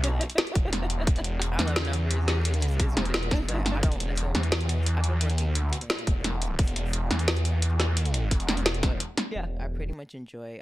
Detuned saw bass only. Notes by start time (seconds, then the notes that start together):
Already playing: D2
0.04 C2
0.55 E1
0.73 E1
1.07 E1
1.59 E2
2.58 D2
2.80 C2
2.97 E1
3.49 G1
3.83 E1
4.35 E2
5.31 D#2
5.58 D2
6.07 E1
6.24 E1
6.59 E1
7.11 E2
8.49 E1
9.35 E1